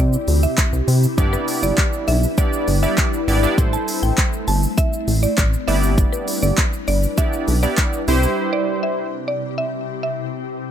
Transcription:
Already playing: analog synth bass C3, ambient pad C3 C4 E4 G4
0.00 synth pluck D5
0.13 shaker
0.28 analog synth bass D2, open hi-hat, shaker
0.43 synth pluck E5, shaker
0.58 analog synth bass C2, kick, clap, closed hi-hat, shaker
0.73 analog synth bass C2, shaker
0.88 analog synth bass C3, open hi-hat, shaker
1.03 shaker
1.17 analog synth bass G1, ambient pad G3 D4 B4, synth keys B3 D4 E4 G4 D5, kick, closed hi-hat, shaker
1.33 synth pluck B4, shaker
1.48 open hi-hat, shaker
1.63 analog synth bass G1, synth pluck D5, shaker
1.78 kick, clap, closed hi-hat, shaker
1.93 shaker
2.08 analog synth bass B1, synth pluck E5, open hi-hat, shaker
2.23 shaker
2.38 synth keys B3 D4 E4 G4 D5, synth pluck D5, kick, closed hi-hat, shaker
2.53 shaker
2.68 analog synth bass G1, open hi-hat, shaker
2.82 synth keys B3 D4 E4 G4 D5, synth pluck E5, shaker
2.98 kick, clap, closed hi-hat, shaker
3.13 shaker
3.28 analog synth bass G#1, synth keys B3 D4 E4 G4 D5, open hi-hat, shaker
3.43 synth keys B3 D4 E4 G4 D5, shaker
3.57 analog synth bass A1, ambient pad A3 C4, synth keys E4 A4 C5, kick, closed hi-hat, shaker
3.73 synth pluck A5, shaker
3.88 open hi-hat, shaker
4.03 analog synth bass A1, synth pluck G5, shaker
4.18 kick, clap, closed hi-hat, shaker
4.33 shaker
4.48 analog synth bass G1, synth pluck A5, open hi-hat, shaker
4.63 shaker
4.78 synth pluck E5, kick, closed hi-hat, shaker
4.93 shaker
5.08 analog synth bass A1, open hi-hat, shaker
5.23 synth pluck D5, shaker
5.38 analog synth bass A1, synth pluck D5, kick, clap, closed hi-hat, shaker
5.53 shaker
5.67 analog synth bass G1, ambient pad G3 D4 B4, synth keys B3 D4 E4 G4 D5, synth pluck E5, open hi-hat, shaker
5.83 shaker
5.98 kick, closed hi-hat, shaker
6.12 synth pluck B4, shaker
6.28 open hi-hat, shaker
6.43 analog synth bass G1, synth pluck D5, shaker
6.58 kick, clap, closed hi-hat, shaker
6.73 shaker
6.88 analog synth bass G1, synth pluck D5, open hi-hat, shaker
7.03 shaker
7.17 synth keys B3 D4 E4 G4 D5, synth pluck E5, kick, closed hi-hat, shaker
7.33 shaker
7.48 analog synth bass B1, open hi-hat, shaker
7.63 synth keys B3 D4 E4 G4 D5, synth pluck D5, shaker
7.78 kick, clap, closed hi-hat, shaker
7.93 shaker
8.08 analog synth bass C2, ambient pad C3 C4 G4, synth keys E4 G4 C5, open hi-hat, shaker
8.23 shaker
8.53 synth pluck D5
8.83 synth pluck E5
9.28 synth pluck D5
9.58 synth pluck E5
10.03 synth pluck E5

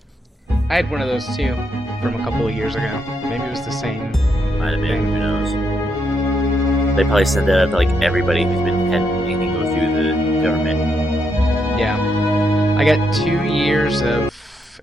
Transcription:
0.50 double bass section G#1, cello section G#2, viola section B3, violin section G#4 D#5, taiko
0.80 cello section G#2, viola section B3, violin section G#4
0.95 cello section G#2, viola section B3, violin section G#4
1.11 cello section G#2, viola section B3, violin section F#4
1.26 cello section G#2, viola section B3, violin section G#4
1.41 cello section G#2, viola section B3, violin section G#4, taiko
1.56 cello section G#2, viola section B3, violin section F#4
1.71 cello section G#2, viola section B3, violin section G#4
1.86 cello section G#2, viola section B3, violin section G#4
2.01 cello section G#2, viola section B3, violin section F#4
2.16 cello section G#2, viola section B3, violin section G#4
2.31 double bass section C#2, cello section C#3, viola section C#4, violin section G#4 F5
2.61 cello section C#3, viola section C#4, violin section G#4
2.77 cello section C#3, viola section C#4, violin section G#4
2.92 cello section C#3, viola section C#4, violin section F#4
3.07 cello section C#3, viola section C#4, violin section G#4
3.21 cello section C#3, viola section C#4, violin section G#4
3.37 cello section C#3, viola section C#4, violin section F#4
3.52 cello section C#3, viola section C#4, violin section G#4
3.67 cello section C#3, viola section C#4, violin section G#4
3.82 cello section C#3, viola section C#4, violin section F#4
3.98 cello section C#3, viola section C#4, violin section G#4
4.13 double bass section G#1, cello section G#2, french horn section D#4, viola section G#4, violin section B4 D#5, taiko, impact, triangle
5.95 double bass section C#2, cello section C#3, french horn section C#4, violin section C#5 F5
7.16 french horn section G#3
7.76 double bass section F#1, cello section F#2, french horn section F4, viola section A#4, violin section F#5, taiko
9.58 double bass section D#2, cello section D#2, french horn section D#4, violin section D#5
10.77 french horn section A#3
11.36 double bass section G#1, cello section G#2, french horn section B3, viola section B4, violin section G#5, taiko
11.96 french horn section D#4
13.17 cello section C#2, double bass section C#2, french horn section F4, viola section G#4, violin section C#5
13.78 french horn section F4

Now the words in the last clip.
I had one of those too from a couple of years ago. Maybe it was the same. Might have been. Thing. Who knows? They probably sent that out to like everybody who's been had anything go through the government. Yeah, I got two years of.